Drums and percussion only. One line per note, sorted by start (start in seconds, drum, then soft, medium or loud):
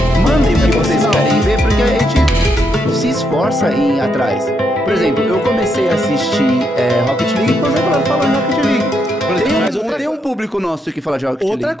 0.15 shaker soft
0.27 darbuka ka medium
0.27 darbuka tek medium
0.27 shaker medium
0.43 darbuka ka medium
0.43 shaker soft
0.55 kick loud
0.55 shaker soft
0.72 finger snap soft
0.72 claves medium
0.72 shaker soft
0.84 darbuka tek soft
0.84 shaker medium
1.00 darbuka tek soft
1.00 shaker soft
1.13 finger snap medium
1.13 darbuka dum medium
1.13 shaker soft
1.31 shaker soft
1.41 kick medium
1.41 darbuka ka soft
1.41 darbuka tek soft
1.41 shaker medium
1.58 kick loud
1.58 darbuka ka soft
1.58 claves medium
1.58 shaker soft
1.70 kick medium
1.70 shaker soft
1.88 shaker soft
2.00 darbuka tek medium
2.00 darbuka dum medium
2.00 shaker medium
2.17 shaker soft
2.28 finger snap loud
2.28 shaker soft
2.45 kick loud
2.45 claves medium
2.45 shaker soft
2.57 cross-stick medium
2.57 shaker medium
2.74 cross-stick medium
2.74 darbuka tek soft
2.74 darbuka dum medium
2.74 shaker soft
3.03 claves medium
3.03 shaker soft
3.15 shaker medium
3.33 shaker soft
3.45 shaker soft
3.90 claves medium
3.90 shaker soft
4.76 claves medium
4.76 shaker soft
5.63 claves medium
5.63 shaker soft
6.49 claves medium
6.49 shaker soft
7.36 claves medium
7.36 shaker soft
8.22 claves medium
8.22 shaker soft
8.92 shaker medium
9.09 claves medium
9.09 shaker soft
9.50 shaker medium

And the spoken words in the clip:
Mandem o É que vocês sinal. querem ver, porque a gente se esforça em ir atrás. Por exemplo, eu comecei a assistir é, Rocket League por causa da galera falando de Rocket League. Por tem exemplo, um, outra tem um público nosso que fala de Rocket Outra League.